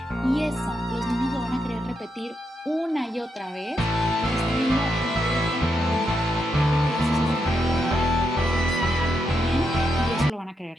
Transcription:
0.00 0.11 F3 soft
0.00 0.11 A3 medium
0.00 0.10 C4 medium
0.00 1.90 C4 medium
0.00 0.11 F4 medium
0.00 1.91 F5 medium
0.00 0.13 A5 medium
0.10 1.91 A#1 medium
0.10 1.94 A#2 medium
0.10 1.92 A#4 medium
0.10 1.97 A#5 medium
0.10 0.56 F6 medium
0.56 1.94 A#3 medium
0.56 1.02 E6 medium
1.02 1.94 C4 medium
1.02 1.48 D6 medium
1.47 1.94 F3 soft
1.47 2.40 E6 medium
1.96 2.87 G5 medium
2.88 3.80 G5 medium
3.78 4.10 A1 loud
3.78 4.23 A2 medium
3.78 4.24 E3 medium
3.78 7.41 A3 medium
3.78 4.24 A3 loud
3.78 7.41 C4 medium
3.78 7.41 C5 loud
3.78 4.26 A5 loud
4.24 4.55 A1 medium
4.24 4.69 A2 medium
4.24 4.70 E3 medium
4.24 4.70 A3 loud
4.24 4.73 F5 medium
4.24 4.70 E6 medium
4.70 5.02 A1 medium
4.70 5.16 A2 medium
4.70 5.17 E3 loud
4.70 5.16 A3 loud
4.70 5.64 E5 medium
4.70 5.16 D6 medium
5.16 5.47 A1 medium
5.16 5.61 A2 medium
5.16 5.62 E3 loud
5.16 5.62 A3 medium
5.16 6.06 E6 medium
5.62 5.93 E2 medium
5.62 6.07 A2 loud
5.62 6.08 E3 loud
5.62 6.08 A3 loud
5.62 6.54 A5 loud
6.07 6.39 A1 medium
6.07 6.53 A2 medium
6.07 6.54 E3 medium
6.07 6.53 A3 medium
6.07 6.53 E6 medium
6.53 6.85 D2 loud
6.53 6.98 A2 loud
6.53 7.00 E3 loud
6.53 6.99 A3 loud
6.53 7.47 A5 loud
6.53 6.99 D6 medium
6.99 7.31 D#2 medium
6.99 7.42 A2 medium
6.99 7.45 E3 loud
6.99 7.43 A3 medium
6.99 7.45 E6 medium
7.44 7.77 E1 loud
7.44 7.90 E2 medium
7.44 7.91 B2 loud
7.44 10.30 E3 medium
7.44 7.92 E3 loud
7.44 10.30 B3 medium
7.44 10.30 G4 loud
7.44 7.92 G5 loud
7.91 8.23 E1 medium
7.91 8.36 E2 medium
7.91 8.37 B2 medium
7.91 8.38 E3 loud
7.91 8.39 A5 loud
7.91 8.36 E6 medium
8.37 8.68 E1 medium
8.37 8.81 E2 medium
8.37 8.82 B2 loud
8.37 8.83 E3 loud
8.37 9.27 B5 loud
8.37 8.83 D6 medium
8.83 9.14 E1 medium
8.83 9.27 E2 medium
8.83 9.28 B2 medium
8.83 9.29 E3 medium
8.83 9.72 E6 medium
9.28 9.60 E1 loud
9.28 9.73 E2 loud
9.28 9.74 B2 loud
9.28 9.75 E3 loud
9.28 10.22 G5 loud
9.73 10.06 E1 medium
9.73 10.19 E2 medium
9.73 10.19 B2 medium
9.73 10.21 E3 loud
9.73 10.19 E6 medium
10.20 10.30 D2 medium
10.20 10.30 E2 loud
10.20 10.30 B2 loud
10.20 10.30 E3 loud
10.20 10.30 B5 loud
10.20 10.30 D6 medium

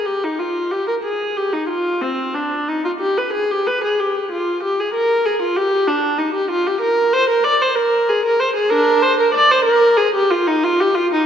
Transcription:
0.06 0.23 G4 medium
0.24 0.40 D#4 medium
0.39 0.72 F4 medium
0.71 0.88 G4 medium
0.88 0.94 A#4 medium
1.04 1.36 G#4 medium
1.37 1.53 G4 medium
1.53 1.70 D#4 medium
1.69 2.01 F4 medium
2.02 2.35 C4 medium
2.35 2.68 D4 medium
2.68 2.84 D#4 medium
2.85 2.91 F4 medium
3.00 3.16 G4 medium
3.18 3.34 B4 medium
3.33 3.49 G#4 medium
3.51 3.67 G4 medium
3.67 3.83 B4 medium
3.84 3.99 G#4 medium
4.00 4.31 G4 medium
4.32 4.62 F4 medium
4.63 4.78 G4 medium
4.80 4.95 G#4 medium
4.94 5.25 A#4 medium
5.25 5.41 G#4 medium
5.42 5.56 F4 medium
5.57 5.87 G4 medium
5.87 6.18 D4 medium
6.18 6.34 D#4 medium
6.34 6.49 G4 medium
6.51 6.65 F4 medium
6.67 6.81 G4 medium
6.81 7.12 A#4 medium
7.13 7.28 C5 medium
7.30 7.44 A#4 medium
7.44 7.59 D5 medium
7.62 7.76 C5 medium
7.76 8.07 A#4 medium
8.09 8.24 G#4 medium
8.25 8.40 A#4 medium
8.40 8.55 C5 medium
8.56 8.70 G#4 medium
8.71 9.00 D4 medium
8.71 9.02 A#4 medium
9.02 9.18 C5 medium
9.20 9.34 A#4 medium
9.34 9.49 D5 medium
9.51 9.66 C5 medium
9.65 9.97 A#4 medium
9.97 10.14 G#4 medium
10.15 10.31 G4 medium
10.30 10.47 F4 medium
10.47 10.64 D#4 medium
10.64 10.80 F4 medium
10.80 10.96 G4 medium
10.95 11.12 F4 medium
11.13 11.26 D#4 medium

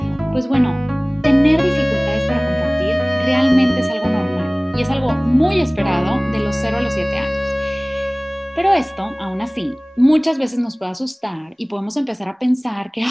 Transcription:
0.00 0.18 G#1 medium
0.00 0.13 C#4 medium
0.19 0.35 G#1 medium
0.19 0.48 E4 medium
0.54 1.20 G#1 medium
0.54 0.83 B3 medium
0.89 1.18 C#4 medium
1.24 1.57 B1 medium
1.24 1.53 B3 medium
1.24 1.56 D#5 medium
1.59 2.29 C#2 medium
1.59 1.88 C#4 medium
1.59 2.31 C#5 loud
1.94 2.23 E4 medium
2.29 2.99 D#2 medium
2.29 2.58 B3 medium
2.29 5.09 D#5 medium
2.64 2.93 C#4 medium
2.99 3.48 F#2 medium
2.99 3.29 B3 medium
3.34 3.63 C#4 medium
3.52 3.68 F#2 medium
3.69 3.86 F#2 medium
3.69 3.98 D#4 medium
4.04 4.70 F#2 medium
4.04 4.33 B3 medium
4.39 4.68 C#4 medium
4.74 5.06 G#1 medium
4.74 5.03 B3 medium
5.08 5.74 D#2 medium
5.08 5.38 C#4 medium
5.44 5.73 D#4 medium
5.78 10.17 C#2 medium
5.78 10.17 C#4 medium
5.78 10.21 E4 medium
5.78 10.04 C#5 medium
5.86 10.25 G#4 medium
5.90 10.29 C#5 medium

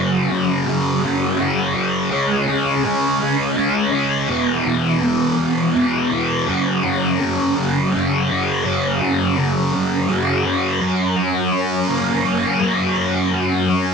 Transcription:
0.00 0.66 F#2 medium
0.00 0.31 C#3 medium
0.00 0.29 F#3 loud
0.30 0.67 C#3 soft
0.30 0.68 F#3 medium
0.67 1.37 F#2 medium
0.67 1.04 C#3 medium
0.67 1.02 F#3 medium
1.03 1.39 C#3 soft
1.03 1.39 F#3 medium
1.39 2.10 F#2 medium
1.39 1.75 C#3 medium
1.39 1.73 F#3 medium
1.74 2.10 C#3 medium
1.74 2.09 F#3 medium
2.11 2.83 C#3 medium
2.11 2.50 G#3 medium
2.11 2.47 C#4 medium
2.48 2.85 G#3 soft
2.48 2.86 C#4 medium
2.84 3.56 C#3 medium
2.84 3.21 G#3 medium
2.84 3.19 C#4 medium
3.20 3.56 G#3 medium
3.20 3.58 C#4 medium
3.57 4.28 C#3 medium
3.57 3.94 G#3 medium
3.57 3.91 C#4 medium
3.92 4.29 G#3 medium
3.92 4.27 C#4 medium
4.28 5.00 E2 medium
4.28 4.66 B2 medium
4.28 4.64 E3 medium
4.65 5.01 B2 medium
4.65 5.03 E3 medium
5.01 5.73 E2 medium
5.01 5.39 B2 medium
5.01 5.37 E3 medium
5.38 5.74 B2 soft
5.38 5.76 E3 medium
5.74 6.45 E2 medium
5.74 6.12 B2 medium
5.74 6.10 E3 medium
6.11 6.46 B2 medium
6.11 6.49 E3 medium
6.47 7.19 F#2 medium
6.47 6.84 C#3 medium
6.47 6.83 F#3 medium
6.83 7.20 C#3 medium
6.83 7.21 F#3 medium
7.20 7.92 F#2 medium
7.20 7.57 C#3 medium
7.20 7.55 F#3 medium
7.56 7.92 C#3 medium
7.56 7.94 F#3 medium
7.93 8.64 F#2 medium
7.93 8.30 C#3 medium
7.93 8.29 F#3 medium
8.29 8.64 C#3 medium
8.29 8.65 F#3 medium
8.64 9.35 F#2 medium
8.64 9.01 C#3 medium
8.64 8.99 F#3 medium
9.01 9.36 C#3 medium
9.01 9.37 F#3 medium
9.36 10.07 F#2 medium
9.36 9.74 C#3 medium
9.36 9.72 F#3 medium
9.73 10.08 C#3 medium
9.73 10.09 F#3 medium
10.08 10.79 F#2 medium
10.08 10.45 C#3 medium
10.08 10.42 F#3 medium
10.44 10.80 C#3 medium
10.44 10.79 F#3 medium
10.81 12.62 F#2 medium
11.16 12.59 F#3 medium
11.52 12.24 C#4 medium
11.88 13.69 A#3 medium
12.25 13.68 C#4 medium
12.60 13.32 F#3 medium
12.97 13.94 F#2 medium
13.34 13.94 F#3 medium
13.69 13.94 C#4 medium

